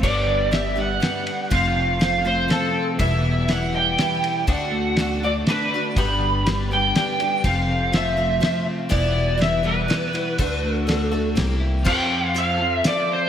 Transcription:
0.03 G1 G2 D3 G3 B3 D4 G4 D5, kick, crash
0.27 D3
0.51 G3 B3 D4 G4 E5, snare, ride
0.76 G3 B3 D4 G4
0.80 F#5
1.00 G3 B3 D4 G4, snare, ride
1.27 D4, ride
1.50 F1 F2 C3 F3 A3 C4 F4, kick, ride
1.55 F5
1.76 C3
1.99 F3 A3 C4 F4, snare, ride
2.25 F3 A3 C4 F4 C5
2.48 F3 A3 C4 F4 A4, snare, ride
2.73 C4
2.99 E1 E2 B2 E3 G3 B3 E4 E5, kick, ride
3.21 B2
3.48 E3 G3 B3 E4 F#5, snare, ride
3.73 G3 G5
3.98 E3 G3 B3 E4, snare, ride
4.21 B3, ride
4.47 D2 D3 A3 D4 F#4 F#5, kick, ride
4.71 A3
4.97 D3 A3 D4 F#4, snare, ride
5.20 A3 D4 F#4
5.25 A3 D5
5.47 D3 A3 D4 F#4 B4, snare, ride
5.69 D4
5.74 A3 D4 F#4
5.96 G1 G2 D3 G3 B3 D4 G4 B5, kick, ride
6.18 D3
6.46 G3 B3 D4 G4, snare, ride
6.69 B3 D4 G4
6.73 G3 B3 G5
6.95 G3 B3 D4 G4 G5, snare, ride
7.20 G3 B3 D4 G4, ride
7.44 F1 F2 C3 F3 A3 C4 F4 F5, kick, ride
7.67 C3
7.92 F3 A3 C4 F4 E5, snare, ride
8.17 F3 A3 C4 F4
8.40 F3 A3 C4 F4, snare, ride
8.66 C4
8.89 E1 E2 B2 E3 G3 B3 E4 D5, kick, ride
9.16 B2
9.38 E3 G3 B3 E4, ride
9.42 E5, snare
9.63 E3 G3 B3 E4 B4
9.88 E3 G3 B3 E4, snare, ride
10.13 E3 G3 B3 E4, ride
10.38 D2 D3 A3 D4 F#4, kick, ride
10.63 A3
10.77 A4
10.87 D3 A3 D4 F#4, snare, ride
11.12 A3 D4 F#4
11.35 C2 C3 G3 A#3 E4 G4, snare, ride
11.60 E4
11.84 F2 F3 C4 F4 A4 G5, kick, crash
12.34 F3 C4 F4 A4 F5, closed hi-hat
12.58 F3 C4 F4 A4
12.75 E5
12.84 F3 C4 F4 A4 D5, snare, closed hi-hat
13.12 C5

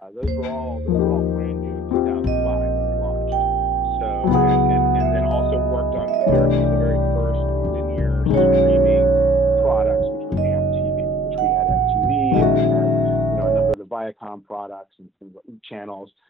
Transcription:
0.23 D#2
0.28 C5
0.88 F3 A#3
0.94 D#4
0.99 G4
1.91 C4 F4 G4
2.24 A#1 D#5
3.32 G5
4.24 C#2 F#3 B3
4.31 E4 G#4 F#5
5.00 E5
5.31 D#5
5.96 muted upright bass stroke
6.08 E5
6.14 D#5
6.21 C#5
6.26 C2 E3 A3 D4 D#5
6.32 G4 D5
7.64 D2
7.98 C2
8.26 D#3 G#3
8.30 B1 C#4 C#5
8.37 F#4
9.99 muted upright bass stroke
10.32 F#1
10.37 D#5
11.38 F#5
11.68 A#1
12.03 A1
12.31 D#3 G#3 D#5
12.36 A#1 C#4 E5
12.42 F#4
13.42 C#5

